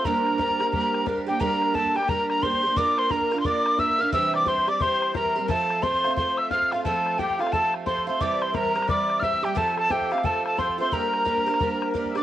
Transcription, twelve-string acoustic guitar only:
X:1
M:4/4
L:1/8
Q:"Swing" 1/4=177
K:Gdor
V:1 name="Twelve-string acoustic guitar"
[G,B,DG]2 [G,B,DG] [B,DG] [G,B,DG]2 [G,B,DG] [B,DG] | [G,B,DG]2 [G,B,DG] [B,DG] [G,B,DG]2 [G,B,DG] [B,DG] | [B,DFB]2 [B,DFB] [DFB] [B,DFB]2 [B,DFB] [DFB] | [C,E,G,CG]2 [E,G,CG] [G,CG] [E,G,CG]2 [E,G,CG] [G,CG] |
[F,A,CF]2 [F,A,CF] [A,CF] [F,A,CF]2 [F,A,CF] [A,CF] | [F,A,CF]2 [F,A,CF] [A,CF] [F,A,CF]2 [F,A,CF] [A,CF] | [C,E,G,CG]2 [E,G,CG] [G,CG] [E,G,CG]2 [E,G,CG] [G,CG] | [F,A,CF]2 [F,A,CF] [A,CF] [F,A,CF]2 [F,A,CF] [A,CF] |
[G,B,DG]2 [G,B,DG] [B,DG] [G,B,DG]2 [G,B,DG] [B,DG] |]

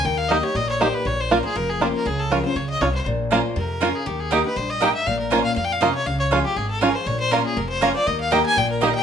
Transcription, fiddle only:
X:1
M:4/4
L:1/8
Q:"Swing" 1/4=240
K:Bbdor
V:1 name="Fiddle"
g f e d e d c _c | d c B A B A G B | A =A B c d e d c | z4 B3 A |
G A B _c =c e g =e | f B d f (3f g f e d | f d z G A =A B c | d c B A B c d =d |
e f g a g B e g |]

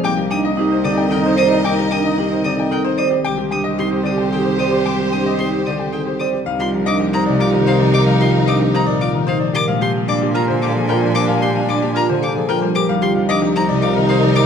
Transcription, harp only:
X:1
M:3/4
L:1/8
Q:1/4=112
K:Ablyd
V:1 name="Harp" clef=bass
[B,C]2 C D, E, G, | B,2 C D, E, G, | A,2 C D, E, G, | A,2 C D, E, G, |
[K:Cm] G, F, B, C, E, F, | G, F, B, B,, E, F, | A, G, B, D, F, G, | A, G, B, D, F, G, |
G, F, B, C, E, F, |]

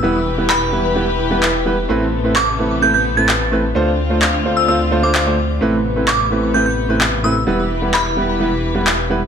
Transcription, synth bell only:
X:1
M:4/4
L:1/16
Q:1/4=129
K:Am
V:1 name="Synth bell"
z4 b3 z8 z | z4 d' z3 g' g' z a' z4 | z6 z e' e' z2 d' d' z3 | z4 d' z3 g' g' z4 e' z |
z4 b3 z8 z |]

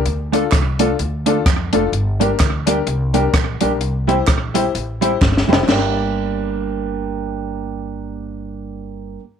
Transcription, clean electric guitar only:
X:1
M:4/4
L:1/16
Q:"Swing" 1/4=128
K:Gdor
V:1 name="Clean electric guitar"
z2 [A,DFA] z3 [A,DFA] z3 [A,DFA] z3 [A,DFA] z | z2 [G,B,DG] z3 [G,B,DG] z3 [G,B,DG] z3 [G,B,DG] z | z2 [G,CEG] z3 [G,CEG] z3 [G,CEG] z3 [G,CEG] z | [G,B,DG]16- |
[G,B,DG]16 |]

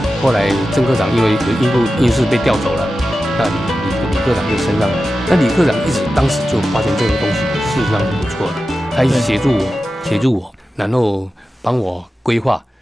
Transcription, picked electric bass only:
X:1
M:9/8
L:1/16
Q:3/8=88
K:Edor
V:1 name="Picked electric bass" clef=bass
A,,,3 A,,,2 A,,,3 E,,2 A,,, z E,,2 z A,,, z G,,, | A,,,2 z C,,2 G,,,2 z A,,, z E,, A,,,3 E,, z B,,,2 | E,,,3 E,,,2 E,,,3 B,,,2 E,,, z B,,,2 z E,,, z D,, | D,,2 z F,,2 C,,2 z D,, z A,,, D,,3 A,,, z B,,,2 |
E,, z E,2 E,,2 E,,2 z B,,,2 B,,,2 z3 E, z |]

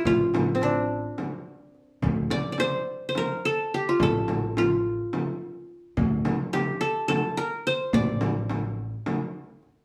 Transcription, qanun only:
X:1
M:7/8
L:1/16
Q:1/4=106
K:none
V:1 name="Qanun"
F3- F/2 C/2 D8 z2 | z2 d3/2 d/2 c3- c/2 c/2 _B2 A2 G F | A4 F8 z2 | z4 G2 A2 A2 _B2 c2 |
d4- d/2 z8 z3/2 |]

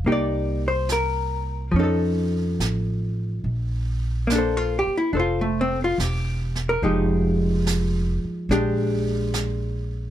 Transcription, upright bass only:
X:1
M:4/4
L:1/8
Q:"Swing" 1/4=71
K:Bb
V:1 name="Upright bass" clef=bass
C,,4 F,,2 A,,,2 | B,,,3 z F,,,2 =E,,,2 | F,,,3 z B,,,4 |]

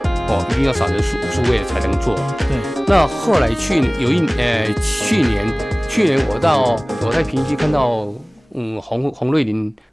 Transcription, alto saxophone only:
X:1
M:4/4
L:1/16
Q:1/4=127
K:Ab
V:1 name="Alto saxophone"
F4 B2 A6 G2 F2- | F4 A3 G4- G E4 | B4 A3 A8- A- | A12 z4 |
A2 z12 z2 |]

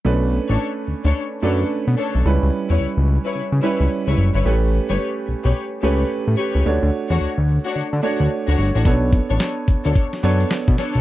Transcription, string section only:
X:1
M:4/4
L:1/16
Q:"Swing 16ths" 1/4=109
K:Bm
V:1 name="String section"
z3 [DAc] z3 [DAc] z2 [DAc] z3 [DAc] z | z3 [EBc] z3 [EBc] z2 [EBc] z2 [EBc] z [EBc] | z3 [GBc] z3 [GBc] z2 [GBc] z3 [GBc] z | z3 [DFc] z3 [DFc] z2 [DFc] z2 [DFc] z [DFc] |
z3 [DAc] z3 [DAc] z2 [DAc] z3 [DAc] z |]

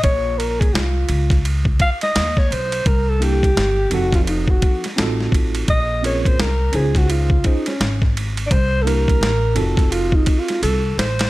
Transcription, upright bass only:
X:1
M:4/4
L:1/8
Q:"Swing 16ths" 1/4=85
K:Bbm
V:1 name="Upright bass" clef=bass
B,,,2 C,, D,,2 z E,, _C,, | C,,2 =G,,, F,,,2 z =A,,, A,,, | B,,,2 C,, D,,2 z A,,,2 | C,,2 =A,,, F,,,2 z C,, A,,, |]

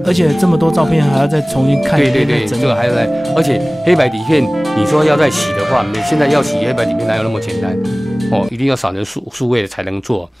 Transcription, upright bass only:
X:1
M:4/4
L:1/8
Q:"Swing" 1/4=170
K:Dm
V:1 name="Upright bass" clef=bass
G,,,4 D,,3 z | G,,,3 ^F,,, D,,4 | D,,2 ^C,,2 A,,,4 | D,,3 z A,,,4 |
B,,,3 z F,,3 z | A,,,4 E,,,3 _E,, |]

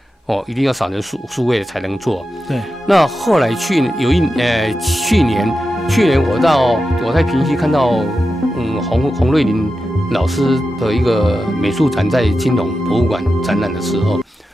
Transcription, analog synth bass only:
X:1
M:4/4
L:1/16
Q:1/4=118
K:Fm
V:1 name="Analog synth bass" clef=bass
z16 | z16 | F,,2 C2 z2 F,,2 F,, z A,2 z2 A,, z | F,,2 C2 z2 F,,2 F,, z F,2 z2 A, z |
F,,2 C2 z2 F,,2 F,, z A,2 z2 A,, z | F,,2 C2 z2 F,,2 F,, z A,2 z2 A,, z | F,,2 C2 z2 F,,2 F,, z A,2 z2 A,, z |]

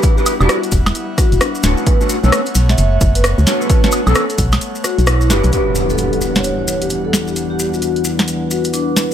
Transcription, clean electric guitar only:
X:1
M:4/4
L:1/16
Q:"Swing 16ths" 1/4=131
K:Edor
V:1 name="Clean electric guitar"
[DEFGB] [DEFGB] z [DEFGd] z8 z2 [A,B,CDF]2- | [A,B,CDF] [A,B,CDF] z [A,B,CDA] z8 z2 [A,B,CDF]2- | [A,B,CDF] [A,B,CDF] z [A,B,CDA] z8 z2 [DEFGB]2 | [DEFGB]16- |
[DEFGB]16 |]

